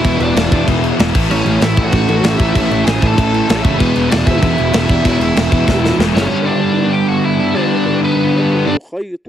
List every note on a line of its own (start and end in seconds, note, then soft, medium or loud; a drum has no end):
0.00 0.34 E3 loud
0.00 0.18 E4 medium
0.00 0.21 E5 medium
0.04 0.16 E1 medium
0.04 0.35 E2 loud
0.04 0.35 B2 loud
0.04 0.34 G#3 loud
0.04 0.34 B3 loud
0.04 0.35 E4 loud
0.04 kick loud
0.04 crash medium
0.19 0.31 E1 loud
0.19 0.65 D4 medium
0.19 0.65 D5 medium
0.19 crash medium
0.34 0.47 E1 medium
0.34 0.52 E2 medium
0.34 0.51 B2 loud
0.34 0.52 E3 loud
0.34 0.51 G#3 medium
0.34 0.50 B3 loud
0.34 0.51 E4 loud
0.34 snare loud
0.34 crash medium
0.52 0.63 E1 loud
0.52 0.66 E2 medium
0.52 0.67 B2 loud
0.52 0.66 E3 medium
0.52 0.66 G#3 medium
0.52 0.67 B3 loud
0.52 0.68 E4 loud
0.52 kick loud
0.52 crash medium
0.67 0.90 E1 medium
0.67 0.97 E2 loud
0.67 0.98 B2 loud
0.67 0.98 E3 loud
0.67 0.98 G#3 loud
0.67 0.98 B3 loud
0.67 0.99 E4 loud
0.67 kick medium
0.67 crash medium
0.83 0.97 E3 medium
0.83 0.98 G#3 medium
0.83 0.98 B3 medium
0.83 0.99 E4 medium
0.83 crash medium
0.98 1.10 E1 medium
0.98 1.13 E2 medium
0.98 1.14 B2 loud
0.98 1.16 E3 loud
0.98 1.13 G#3 loud
0.98 1.14 B3 loud
0.98 1.16 E4 loud
0.98 snare loud
0.98 crash medium
1.15 1.26 A1 medium
1.15 1.29 A2 loud
1.15 1.30 E3 loud
1.15 1.31 A3 medium
1.15 1.31 E4 loud
1.15 kick loud
1.15 crash loud
1.29 1.41 A1 loud
1.29 1.61 A2 medium
1.29 1.61 E3 loud
1.29 1.62 A3 loud
1.29 1.59 C#4 medium
1.29 1.63 C#4 loud
1.29 1.63 E4 loud
1.29 1.62 C#5 loud
1.29 crash loud
1.45 1.57 A1 medium
1.45 crash medium
1.61 1.72 A1 medium
1.61 1.77 A2 medium
1.61 1.78 E3 medium
1.61 1.77 A3 loud
1.61 1.76 C#4 loud
1.61 1.84 E4 medium
1.61 1.76 E4 medium
1.61 1.83 E5 medium
1.61 snare loud
1.61 crash medium
1.77 1.88 A1 loud
1.77 1.91 A2 medium
1.77 1.92 E3 medium
1.77 1.91 A3 medium
1.77 1.92 C#4 loud
1.77 1.93 E4 loud
1.77 kick loud
1.77 crash medium
1.84 2.36 F#4 medium
1.84 2.37 F#5 medium
1.92 2.04 A1 medium
1.92 2.22 A2 loud
1.92 2.24 E3 loud
1.92 2.24 A3 loud
1.92 2.24 C#4 loud
1.92 2.25 E4 loud
1.92 kick medium
1.92 crash medium
2.08 2.19 A1 medium
2.08 2.22 A2 medium
2.08 2.24 E3 medium
2.08 2.23 A3 medium
2.08 2.23 C#4 medium
2.08 2.25 E4 medium
2.08 crash medium
2.23 2.35 A1 medium
2.23 2.40 A2 medium
2.23 2.40 E3 loud
2.23 2.40 A3 loud
2.23 2.39 C#4 medium
2.23 2.40 E4 loud
2.23 snare loud
2.23 crash medium
2.38 2.51 A1 medium
2.38 2.54 A2 medium
2.38 2.55 E3 medium
2.38 2.55 A3 loud
2.38 2.55 C#4 loud
2.38 2.56 E4 medium
2.38 2.54 E4 medium
2.38 2.52 E5 medium
2.38 kick loud
2.38 crash medium
2.53 2.66 A1 loud
2.53 2.85 A2 medium
2.53 2.86 E3 loud
2.53 2.86 A3 loud
2.53 2.86 C#4 medium
2.53 2.84 E4 medium
2.53 2.87 E4 loud
2.53 2.86 E5 loud
2.53 kick loud
2.53 crash medium
2.71 2.82 A1 loud
2.71 crash medium
2.84 2.98 A1 medium
2.84 3.01 A2 loud
2.84 3.03 E3 loud
2.84 3.01 A3 medium
2.84 3.01 C#4 loud
2.84 3.01 E4 loud
2.84 3.08 G#4 medium
2.84 3.06 G#5 medium
2.84 snare loud
2.84 crash medium
3.01 3.13 A1 loud
3.01 3.16 A2 medium
3.01 3.17 E3 medium
3.01 3.17 A3 medium
3.01 3.17 C#4 loud
3.01 3.19 E4 loud
3.01 kick loud
3.01 crash medium
3.07 3.61 A4 medium
3.07 3.64 A5 loud
3.18 3.40 A1 medium
3.18 3.47 A2 loud
3.18 3.48 E3 loud
3.18 3.48 A3 loud
3.18 3.48 C#4 medium
3.18 3.49 E4 loud
3.18 kick loud
3.18 crash medium
3.32 3.47 A2 medium
3.32 3.48 E3 medium
3.32 3.48 A3 medium
3.32 3.48 C#4 medium
3.32 3.50 E4 medium
3.32 crash medium
3.48 3.61 A1 loud
3.48 3.65 A2 medium
3.48 3.65 E3 medium
3.48 3.64 A3 loud
3.48 3.63 C#4 loud
3.48 3.64 E4 medium
3.48 snare loud
3.48 crash medium
3.62 3.76 F#1 medium
3.62 3.80 A2 medium
3.62 3.78 E3 medium
3.62 3.78 A3 medium
3.62 3.78 C#4 loud
3.62 3.79 E4 medium
3.62 3.80 E5 medium
3.62 kick loud
3.62 crash medium
3.78 3.91 E1 medium
3.78 4.10 E2 loud
3.78 4.09 B2 loud
3.78 4.11 E3 loud
3.78 4.11 G#3 loud
3.78 4.11 B3 loud
3.78 4.10 B3 medium
3.78 4.12 E4 loud
3.78 4.09 B4 loud
3.78 kick loud
3.78 crash medium
3.95 4.07 E1 loud
3.95 crash medium
4.10 4.23 E1 medium
4.10 4.27 E2 medium
4.10 4.26 B2 loud
4.10 4.27 E3 medium
4.10 4.26 G#3 loud
4.10 4.26 B3 loud
4.10 4.27 D4 medium
4.10 4.26 E4 loud
4.10 4.27 D5 loud
4.10 snare loud
4.10 crash medium
4.26 4.38 E1 medium
4.26 4.40 E2 medium
4.26 4.40 B2 medium
4.26 4.40 E3 medium
4.26 4.41 G#3 medium
4.26 4.42 B3 medium
4.26 4.41 E4 loud
4.26 5.96 E4 medium
4.26 5.95 E5 medium
4.26 kick loud
4.26 crash medium
4.41 4.54 E1 medium
4.41 4.71 E2 loud
4.41 4.72 B2 loud
4.41 4.72 E3 loud
4.41 4.72 G#3 loud
4.41 4.74 B3 medium
4.41 4.73 E4 loud
4.41 kick loud
4.41 crash medium
4.57 4.70 E1 medium
4.57 4.71 E3 medium
4.57 4.72 G#3 medium
4.57 4.74 B3 loud
4.57 4.72 E4 loud
4.57 crash medium
4.72 4.85 E1 medium
4.72 4.87 E2 medium
4.72 4.87 B2 loud
4.72 4.88 E3 medium
4.72 4.88 G#3 loud
4.72 4.88 B3 loud
4.72 4.88 E4 loud
4.72 snare loud
4.72 crash loud
4.89 5.01 E1 loud
4.89 5.02 E2 medium
4.89 5.03 B2 loud
4.89 5.02 E3 medium
4.89 5.03 G#3 medium
4.89 5.03 B3 medium
4.89 5.03 E4 medium
4.89 kick loud
4.89 crash medium
5.03 5.16 E1 loud
5.03 5.34 E2 medium
5.03 5.34 B2 loud
5.03 5.35 E3 loud
5.03 5.35 G#3 loud
5.03 5.35 B3 loud
5.03 5.35 E4 loud
5.03 kick loud
5.03 crash loud
5.19 5.31 E1 loud
5.19 crash medium
5.35 5.48 E1 medium
5.35 5.51 E2 medium
5.35 5.51 B2 medium
5.35 5.51 E3 medium
5.35 5.51 G#3 medium
5.35 5.51 B3 medium
5.35 5.50 E4 loud
5.35 snare loud
5.35 crash medium
5.51 5.63 E1 loud
5.51 5.66 E2 medium
5.51 5.66 B2 medium
5.51 5.65 E3 medium
5.51 5.66 G#3 medium
5.51 5.66 B3 medium
5.51 5.67 E4 medium
5.51 kick medium
5.51 crash medium
5.66 5.90 E1 medium
5.66 5.97 E2 loud
5.66 5.98 B2 loud
5.66 5.98 E3 loud
5.66 5.98 G#3 medium
5.66 5.98 B3 loud
5.66 5.99 E4 loud
5.66 kick medium
5.66 snare medium
5.83 5.97 E3 medium
5.83 5.98 G#3 medium
5.83 5.98 B3 medium
5.83 5.98 E4 medium
5.83 snare medium
5.98 6.10 E1 medium
5.98 6.14 E2 medium
5.98 6.13 B2 loud
5.98 6.13 E3 medium
5.98 6.14 G#3 medium
5.98 6.13 B3 loud
5.98 6.12 E4 loud
5.98 snare loud
6.13 6.26 F#1 loud
6.13 6.28 E2 medium
6.13 6.29 B2 medium
6.13 6.29 E3 medium
6.13 6.30 G#3 medium
6.13 6.29 B3 medium
6.13 6.45 C#4 medium
6.13 6.29 E4 loud
6.13 6.46 C#5 medium
6.13 snare loud
6.29 7.39 G2 medium
6.29 7.39 D3 medium
6.29 7.39 G3 medium
6.29 7.38 B3 medium
6.29 7.39 D4 loud
6.46 6.91 D4 medium
6.46 6.95 D5 medium
6.93 7.09 G4 medium
6.93 7.08 G5 medium
7.09 7.24 F#4 medium
7.09 7.24 F#5 medium
7.24 7.54 E4 medium
7.24 7.57 E5 medium
7.39 7.55 G2 medium
7.39 7.55 D3 medium
7.39 7.55 G3 medium
7.39 7.55 B3 medium
7.39 7.58 D4 medium
7.55 8.65 G2 medium
7.55 8.65 D3 medium
7.55 8.65 G3 loud
7.55 8.65 B3 medium
7.55 8.00 D4 medium
7.55 8.65 D4 medium
7.55 7.99 D5 loud
8.04 8.63 B3 medium
8.04 8.67 B4 medium
8.65 8.77 G2 medium
8.65 8.77 D3 medium
8.65 8.77 G3 medium
8.65 8.77 B3 medium
8.65 8.77 D4 medium
8.65 8.77 D5 medium